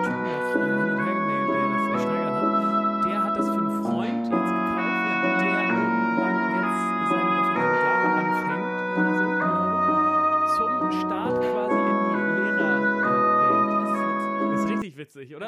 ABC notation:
X:1
M:4/4
L:1/8
Q:1/4=65
K:C#dor
V:1 name="Oboe"
B2 c2 e4 | z G F2 A2 G2 | A2 B2 d4 | z c B2 d2 c2 |]
V:2 name="Grand piano"
B,, [G,CE]2 [G,CE] B,, [G,CE]2 [G,CE] | A,, [F,CE]2 [F,CE] A,, [F,CE]2 [F,CE] | B,, [F,D]2 [F,D] F,, [F,D]2 [F,D] | B,, [G,CE]2 [G,CE] B,, [G,CE]2 [G,CE] |]